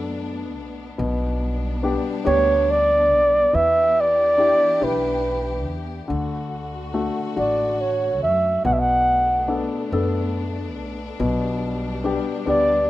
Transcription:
0.00 0.57 F#2 medium
0.00 0.96 B2 medium
0.00 0.95 A3 medium
0.00 1.02 B3 soft
0.00 6.06 B3 medium
0.00 0.97 D4 medium
0.00 1.01 D4 soft
0.00 1.01 A4 medium
0.57 0.89 B1 medium
0.98 1.96 B1 medium
0.98 3.49 B2 medium
0.98 3.52 G3 medium
0.98 3.51 D4 medium
1.83 2.23 B3 soft
1.83 2.23 D4 soft
1.83 2.24 G4 medium
2.25 3.12 D2 loud
2.25 3.08 B3 soft
2.25 3.08 D4 soft
2.25 3.09 G4 medium
2.25 2.72 C#5 medium
2.70 3.56 D5 loud
3.12 3.44 B1 medium
3.53 4.52 E2 medium
3.53 6.05 E3 medium
3.53 6.07 E3 medium
3.53 6.07 D4 medium
3.53 6.07 G4 medium
3.53 4.02 E5 medium
4.00 4.85 D5 medium
4.37 4.79 D4 soft
4.37 4.80 E4 soft
4.37 4.80 G4 soft
4.81 5.67 B1 medium
4.81 5.64 D4 soft
4.81 5.64 E4 soft
4.81 5.64 G4 soft
4.81 5.79 B4 medium
5.67 5.99 E2 medium
6.08 7.08 D2 medium
6.08 8.60 D3 medium
6.08 8.63 D3 medium
6.08 8.63 A3 medium
6.08 8.63 F#4 medium
6.94 7.77 A3 soft
6.94 7.35 D4 soft
6.94 7.35 F#4 medium
7.36 8.23 A1 medium
7.36 8.19 D4 soft
7.36 8.20 F#4 medium
7.36 7.82 D5 medium
7.81 8.22 C#5 medium
8.23 8.55 F#2 medium
8.23 8.62 E5 medium
8.65 9.62 B1 medium
8.65 11.15 B2 medium
8.65 11.17 A3 medium
8.65 11.17 B3 medium
8.65 12.90 D4 medium
8.65 8.75 F#5 medium
8.73 8.81 E5 medium
8.80 9.61 F#5 loud
9.48 9.91 B3 soft
9.48 9.91 D4 soft
9.48 9.91 A4 medium
9.92 10.77 F#2 medium
9.92 10.75 B3 soft
9.92 10.75 D4 soft
9.92 10.75 A4 medium
10.77 11.10 B1 medium
11.19 12.17 B1 medium
11.19 12.90 B2 medium
11.19 12.90 G3 medium
11.19 12.90 B3 medium
12.04 12.45 B3 soft
12.04 12.45 D4 soft
12.04 12.46 G4 medium
12.46 12.90 D2 medium
12.46 12.90 B3 soft
12.46 12.90 D4 soft
12.46 12.90 G4 soft
12.46 12.90 D5 medium

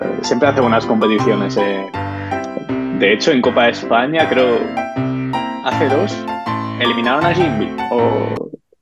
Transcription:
0.00 0.22 E5 medium
0.00 0.22 G5 loud
0.05 0.26 G3 medium
0.05 0.26 B3 medium
0.05 0.27 F4 medium
0.24 0.60 F5 medium
0.24 0.54 A5 medium
0.44 0.76 D1 medium
0.44 0.76 D2 medium
0.62 0.98 G5 medium
0.62 0.98 B5 loud
0.82 1.02 G3 medium
0.82 1.03 B3 medium
0.82 1.03 F4 medium
1.01 1.19 B5 medium
1.01 1.20 D6 loud
1.18 1.51 C2 medium
1.18 1.51 C3 loud
1.18 1.55 G5 medium
1.18 1.49 C6 loud
1.57 1.78 G3 medium
1.57 1.79 C4 medium
1.57 1.79 E4 medium
1.57 1.93 G5 medium
1.57 1.87 B5 loud
1.94 2.26 G1 medium
1.94 2.26 G2 medium
1.94 2.30 F5 medium
1.94 2.30 A5 loud
2.31 2.53 G3 medium
2.31 2.53 C4 medium
2.31 2.53 E4 medium
2.31 3.79 E5 medium
2.31 3.79 G5 loud
2.69 3.01 C2 medium
2.69 3.02 C3 loud
3.07 3.28 G3 medium
3.07 3.28 C4 medium
3.07 3.28 E4 medium
3.44 3.76 G1 medium
3.44 3.76 G2 medium
3.82 4.03 G3 medium
3.82 4.04 C4 medium
3.82 4.04 E4 medium
4.19 4.52 G1 medium
4.19 4.52 G2 loud
4.19 4.38 E5 medium
4.19 4.39 G5 loud
4.39 4.75 D5 medium
4.39 4.75 F5 loud
4.58 4.79 A#3 medium
4.58 4.79 C4 medium
4.58 4.79 E4 medium
4.77 5.30 E5 medium
4.77 5.22 G5 loud
4.96 5.28 C2 medium
4.96 5.28 C3 medium
5.33 5.54 A#3 medium
5.33 5.55 C4 medium
5.33 5.55 E4 medium
5.33 5.69 G5 medium
5.33 5.64 A#5 loud
5.71 6.04 A1 loud
5.71 6.04 A2 loud
5.71 5.90 F5 loud
5.71 5.90 A5 loud
5.90 6.26 E5 medium
5.90 6.20 G5 loud
6.10 6.31 A3 medium
6.10 6.31 C4 medium
6.10 6.31 F4 medium
6.28 6.46 F5 medium
6.28 6.46 A5 loud
6.46 6.79 A1 loud
6.46 6.79 A2 medium
6.46 6.82 A5 medium
6.46 6.82 C6 loud
6.85 7.06 A3 medium
6.85 7.06 C4 medium
6.85 7.06 F4 medium
6.85 7.03 A#5 loud
6.85 7.04 D6 loud
7.04 7.20 A5 medium
7.04 7.23 C6 loud
7.21 7.54 D1 medium
7.21 7.54 D2 loud
7.21 7.40 F#5 medium
7.21 7.41 A5 loud
7.40 7.76 E5 medium
7.40 7.71 G5 loud
7.59 7.80 A3 medium
7.59 7.81 C4 medium
7.59 7.81 F#4 medium
7.78 8.32 F#5 medium
7.78 8.32 A5 loud
7.98 8.30 A1 medium
7.98 8.30 A2 medium

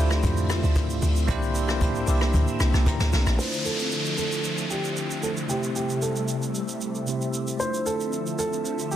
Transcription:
0.00 0.22 D2 loud
0.00 3.35 D3 medium
0.00 1.27 F3 medium
0.00 1.31 A3 loud
0.00 3.35 C4 medium
0.00 1.28 D4 loud
0.00 1.29 E4 loud
0.00 1.30 F4 loud
0.00 0.83 G4 medium
0.00 1.30 C5 loud
0.00 3.35 E5 medium
0.11 cross-stick medium
0.11 high bongo medium
0.11 shaker medium
0.23 0.62 F2 medium
0.23 kick loud
0.23 hi-hat pedal medium
0.23 low conga medium
0.23 shaker medium
0.37 shaker medium
0.50 cross-stick loud
0.50 open hi-hat medium
0.50 high bongo medium
0.50 low bongo medium
0.50 shaker medium
0.63 1.01 D2 medium
0.63 shaker soft
0.76 kick loud
0.76 hi-hat pedal medium
0.76 high bongo medium
0.76 shaker medium
0.90 shaker medium
1.02 1.28 D2 loud
1.02 open hi-hat medium
1.02 low bongo medium
1.02 shaker medium
1.16 shaker medium
1.27 2.04 C2 loud
1.27 1.60 A#3 loud
1.27 3.37 A#3 medium
1.27 1.60 D4 loud
1.27 1.61 E4 loud
1.27 1.61 G4 loud
1.27 1.61 C5 loud
1.27 kick loud
1.27 hi-hat pedal medium
1.27 low conga medium
1.27 shaker medium
1.42 shaker medium
1.55 open hi-hat medium
1.55 shaker loud
1.67 1.99 A#3 medium
1.67 2.00 D4 medium
1.67 2.00 E4 medium
1.67 2.01 G4 medium
1.67 2.01 C5 loud
1.67 cross-stick medium
1.67 shaker medium
1.81 kick loud
1.81 hi-hat pedal medium
1.81 high bongo medium
1.81 low conga medium
1.81 shaker medium
1.95 shaker soft
2.06 2.33 C2 loud
2.06 2.91 A#3 medium
2.06 2.92 D4 medium
2.06 2.92 E4 medium
2.06 2.93 G4 medium
2.06 2.93 D5 medium
2.06 open hi-hat medium
2.06 shaker loud
2.21 cross-stick loud
2.21 high bongo medium
2.21 shaker medium
2.34 2.47 D2 loud
2.34 kick loud
2.34 hi-hat pedal medium
2.34 low conga medium
2.34 shaker medium
2.47 shaker medium
2.60 2.73 C2 medium
2.60 2.85 G5 medium
2.60 cross-stick loud
2.60 open hi-hat medium
2.60 high bongo medium
2.60 low bongo medium
2.60 shaker medium
2.74 2.86 C2 medium
2.74 cross-stick medium
2.74 shaker soft
2.86 3.36 A#5 medium
2.86 kick loud
2.86 hi-hat pedal medium
2.86 high bongo medium
2.86 shaker medium
3.00 3.12 D2 medium
3.00 snare medium
3.00 shaker medium
3.13 3.26 C2 loud
3.13 snare medium
3.13 open hi-hat medium
3.13 low bongo medium
3.13 shaker medium
3.26 3.39 A#1 medium
3.26 cross-stick loud
3.26 shaker medium
3.36 5.48 D3 medium
3.36 5.48 F3 medium
3.36 5.18 A3 medium
3.36 5.48 C4 medium
3.36 5.19 D4 medium
3.36 5.20 E4 medium
3.36 3.66 C5 loud
3.36 8.95 E5 medium
3.36 downlifter medium
3.36 shaker medium
3.41 5.21 F4 medium
3.41 3.48 B4 medium
3.49 5.24 C5 medium
3.49 shaker soft
3.65 4.16 A4 loud
3.65 shaker medium
3.79 shaker soft
3.92 shaker medium
4.05 shaker soft
4.18 4.67 A4 loud
4.18 shaker medium
4.32 shaker medium
4.44 shaker medium
4.58 shaker medium
4.70 5.19 G4 medium
4.70 shaker medium
4.84 shaker soft
4.97 shaker medium
5.11 shaker medium
5.22 5.47 A3 soft
5.22 5.49 D4 soft
5.22 5.50 E4 soft
5.22 5.50 F4 soft
5.22 5.29 A4 medium
5.22 5.51 C5 medium
5.22 shaker medium
5.37 shaker medium
5.47 7.03 C3 medium
5.47 7.58 C3 medium
5.47 7.58 G3 medium
5.47 7.04 A3 medium
5.47 7.58 A3 medium
5.47 7.04 C4 medium
5.47 7.05 E4 medium
5.47 5.55 G4 medium
5.47 shaker medium
5.52 7.06 G4 medium
5.52 7.06 C5 medium
5.63 shaker soft
5.76 6.03 G4 medium
5.76 shaker medium
5.89 shaker soft
6.02 7.30 A4 medium
6.02 shaker medium
6.16 shaker soft
6.28 shaker medium
6.42 shaker medium
6.55 shaker medium
6.69 shaker medium
6.81 shaker medium
6.95 shaker soft
7.06 7.60 C3 medium
7.06 7.56 A3 medium
7.06 7.60 C4 medium
7.06 7.59 E4 medium
7.06 7.61 G4 medium
7.06 7.61 C5 medium
7.06 shaker medium
7.21 shaker soft
7.34 shaker medium
7.48 shaker medium
7.57 8.95 D3 medium
7.57 8.95 F3 medium
7.57 8.95 A3 medium
7.57 8.95 C4 medium
7.57 8.95 D4 medium
7.57 8.95 E4 medium
7.57 7.87 C5 loud
7.57 shaker medium
7.62 8.95 F4 medium
7.62 8.95 C5 medium
7.74 shaker soft
7.86 8.37 A4 loud
7.86 shaker medium
8.00 shaker soft
8.13 shaker medium
8.27 shaker soft
8.39 8.93 A4 loud
8.39 shaker medium
8.53 shaker medium
8.65 shaker medium
8.79 shaker medium
8.91 8.95 G4 medium
8.91 shaker medium

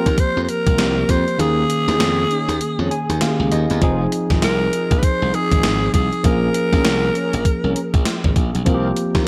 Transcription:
0.00 0.75 F3 medium
0.00 0.75 A#3 medium
0.00 0.75 C4 medium
0.00 0.76 G4 loud
0.00 0.21 A#4 loud
0.06 0.16 D#2 loud
0.06 kick medium
0.06 closed hi-hat medium
0.18 0.43 C5 loud
0.18 kick loud
0.18 closed hi-hat medium
0.37 0.46 F2 medium
0.44 0.51 C5 medium
0.49 1.12 A#4 loud
0.49 closed hi-hat medium
0.67 0.76 C2 medium
0.67 0.82 C4 medium
0.67 0.83 F4 medium
0.67 0.83 A#4 medium
0.67 kick loud
0.67 closed hi-hat medium
0.78 1.03 C2 medium
0.78 1.39 F3 soft
0.78 1.37 A#3 soft
0.78 1.40 C4 soft
0.78 1.40 G4 medium
0.78 snare loud
0.78 closed hi-hat medium
1.09 1.24 F2 medium
1.09 1.41 C5 loud
1.09 kick medium
1.09 closed hi-hat medium
1.28 closed hi-hat soft
1.38 1.63 D#2 loud
1.38 3.17 D#3 medium
1.38 3.17 A#3 medium
1.38 3.18 C#4 medium
1.38 3.52 G#4 loud
1.38 3.18 G#4 medium
1.38 closed hi-hat medium
1.70 closed hi-hat medium
1.88 1.97 D#2 medium
1.88 2.04 C#4 medium
1.88 2.04 D#4 medium
1.88 2.04 G#4 medium
1.88 snare medium
1.88 closed hi-hat soft
2.00 2.24 F2 medium
2.00 snare loud
2.00 closed hi-hat medium
2.30 2.51 C#4 medium
2.30 2.51 D#4 medium
2.30 2.51 G#4 medium
2.30 closed hi-hat medium
2.48 2.58 D#2 medium
2.48 closed hi-hat medium
2.61 closed hi-hat medium
2.78 2.88 F2 medium
2.78 2.94 C#4 medium
2.78 2.95 D#4 medium
2.78 2.95 G#4 medium
2.91 3.19 G#5 medium
2.91 closed hi-hat medium
3.09 3.19 D#2 medium
3.09 closed hi-hat medium
3.21 3.82 D#3 medium
3.21 3.82 A#3 medium
3.21 3.82 C#4 soft
3.21 3.29 G4 medium
3.21 3.50 F5 medium
3.21 snare loud
3.21 closed hi-hat medium
3.28 3.82 G#4 medium
3.40 3.49 C#2 medium
3.52 3.66 D#2 medium
3.52 3.80 D#5 medium
3.52 closed hi-hat medium
3.70 3.80 E2 medium
3.70 closed hi-hat soft
3.81 4.06 F1 loud
3.81 5.30 F3 medium
3.81 5.30 C4 medium
3.81 4.02 D#4 medium
3.81 5.31 D#4 medium
3.81 4.03 F4 medium
3.81 4.03 G#4 medium
3.81 5.31 G#4 medium
3.81 kick loud
3.81 closed hi-hat medium
4.12 closed hi-hat medium
4.30 4.40 G#1 medium
4.30 4.46 D#4 medium
4.30 4.46 F4 medium
4.30 4.46 G#4 medium
4.30 kick medium
4.30 snare medium
4.30 closed hi-hat soft
4.42 4.67 C2 loud
4.42 5.00 A#4 loud
4.42 snare loud
4.42 closed hi-hat medium
4.72 4.93 D#4 medium
4.72 4.94 F4 medium
4.72 4.94 G#4 medium
4.72 closed hi-hat medium
4.91 5.01 A#1 medium
4.91 kick medium
4.91 closed hi-hat medium
4.98 5.06 B4 medium
5.03 5.36 C5 loud
5.03 kick loud
5.03 closed hi-hat medium
5.22 5.31 C2 medium
5.33 6.22 F3 soft
5.33 6.24 C4 soft
5.33 6.24 D#4 soft
5.33 6.24 G#4 medium
5.33 5.94 G#4 loud
5.33 closed hi-hat medium
5.51 5.61 G#1 loud
5.51 5.67 D#4 medium
5.51 5.67 F4 medium
5.51 5.68 G#4 medium
5.51 kick loud
5.51 closed hi-hat medium
5.63 5.88 G#1 medium
5.63 snare loud
5.63 closed hi-hat medium
5.94 6.09 C2 medium
5.94 6.26 G#4 medium
5.94 kick medium
5.94 closed hi-hat medium
6.13 closed hi-hat soft
6.23 6.48 A#1 loud
6.23 8.62 F3 medium
6.23 8.63 A#3 medium
6.23 8.63 C#4 medium
6.23 8.63 G#4 medium
6.23 8.37 A#4 loud
6.23 kick loud
6.23 closed hi-hat medium
6.54 closed hi-hat medium
6.72 6.82 A#1 medium
6.72 6.88 C#4 medium
6.72 6.88 G#4 medium
6.72 6.89 A#4 medium
6.72 kick medium
6.72 snare medium
6.72 closed hi-hat soft
6.85 7.09 C2 medium
6.85 snare loud
6.85 closed hi-hat medium
7.15 7.36 C#4 medium
7.15 7.36 G#4 medium
7.15 7.36 A#4 medium
7.15 closed hi-hat medium
7.33 7.43 A#1 medium
7.33 closed hi-hat medium
7.45 kick loud
7.45 closed hi-hat medium
7.63 7.73 C2 medium
7.63 7.79 C#4 medium
7.63 7.79 G#4 medium
7.63 7.80 A#4 medium
7.76 closed hi-hat medium
7.94 8.03 A#1 medium
7.94 kick loud
7.94 closed hi-hat medium
8.05 snare loud
8.05 closed hi-hat medium
8.24 8.34 G#1 medium
8.24 kick medium
8.36 8.51 A#1 loud
8.36 kick medium
8.36 closed hi-hat medium
8.55 8.64 B1 medium
8.55 closed hi-hat soft
8.65 8.91 C2 loud
8.65 9.28 F3 medium
8.65 9.28 A#3 medium
8.65 8.87 C4 medium
8.65 9.28 C4 medium
8.65 8.87 F4 medium
8.65 8.75 F4 medium
8.65 8.88 A#4 loud
8.65 kick loud
8.65 closed hi-hat medium
8.74 9.28 G4 medium
8.96 closed hi-hat medium
9.15 9.25 D#2 medium
9.15 9.28 C4 medium
9.15 9.28 F4 medium
9.15 9.28 A#4 medium
9.15 kick medium
9.15 snare medium
9.15 closed hi-hat soft

